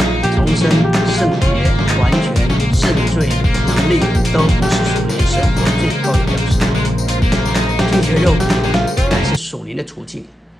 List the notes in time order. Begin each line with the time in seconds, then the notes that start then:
Already playing: A#1 C#3 G#3 A#3 F4
0.00 D#4, snare, clap, closed hi-hat
0.23 A#1 A#3 G4, closed hi-hat
0.37 G4, kick
0.47 A#3, snare, closed hi-hat
0.61 C#4, snare
0.71 A#3, snare, closed hi-hat
0.84 G4
0.94 snare, clap, closed hi-hat
1.08 G#3, snare
1.17 F4, closed hi-hat
1.32 snare
1.41 F1 C#4 F4, kick, closed hi-hat
1.55 A#3
1.65 G#1, kick, closed hi-hat
1.79 snare
1.89 D#4, clap, closed hi-hat
2.02 kick
2.12 A#3 C4, snare, closed hi-hat
2.26 C4
2.36 A#1 A#3 A#4 C5, kick, closed hi-hat, tambourine
2.50 C#4, snare, tambourine
2.60 A#3, closed hi-hat
2.73 kick, tambourine
2.83 snare, clap, closed hi-hat, tambourine
2.97 G#3, snare, tambourine
3.07 closed hi-hat
3.21 tambourine
3.31 F4, closed hi-hat, tambourine
3.44 A#3, kick, tambourine
3.54 snare, closed hi-hat
3.68 snare, tambourine
3.78 D#4, snare, clap, closed hi-hat, tambourine
3.91 tambourine
4.01 A#1 A#3 G4, snare, closed hi-hat
4.15 G4, kick, tambourine
4.25 A#3, closed hi-hat, tambourine
4.39 C#4, snare, tambourine
4.49 A#3, kick, closed hi-hat
4.62 G4, snare, tambourine
4.72 snare, clap, closed hi-hat, tambourine
4.86 G#3, snare, tambourine
4.96 closed hi-hat
5.09 snare, tambourine
5.19 F1 F4, kick, closed hi-hat, tambourine
5.33 A#3 F4, tambourine
5.43 A#1, kick, closed hi-hat
5.57 snare, tambourine
5.67 D#4, snare, clap, closed hi-hat, tambourine
5.80 snare, tambourine
5.90 A#3, closed hi-hat
6.04 G4, tambourine
6.13 A#1 A#3 G4, kick, closed hi-hat, tambourine
6.27 C#4, snare, tambourine
6.37 A#3, closed hi-hat
6.51 kick, tambourine
6.61 snare, clap, closed hi-hat, tambourine
6.75 G#3, snare, tambourine
6.85 closed hi-hat
6.98 tambourine
7.08 F4, closed hi-hat, tambourine
7.22 A#3, kick, tambourine
7.32 snare, closed hi-hat
7.45 snare, tambourine
7.55 D#4, snare, clap, closed hi-hat, tambourine
7.69 tambourine
7.79 A#1 A#3 G4, snare, closed hi-hat
7.93 G4, snare, closed hi-hat, tambourine
8.03 A#3, closed hi-hat, tambourine
8.16 C#4, snare, tambourine
8.26 A#3, kick, closed hi-hat
8.40 G4, snare, tambourine
8.50 snare, clap, closed hi-hat, tambourine
8.64 G#3, snare, tambourine
8.74 F4, snare, closed hi-hat
8.87 tambourine
8.97 F1 C#4 F4, kick, closed hi-hat, tambourine, reverse cymbal
9.11 A#3, snare, closed hi-hat, tambourine
9.21 C#2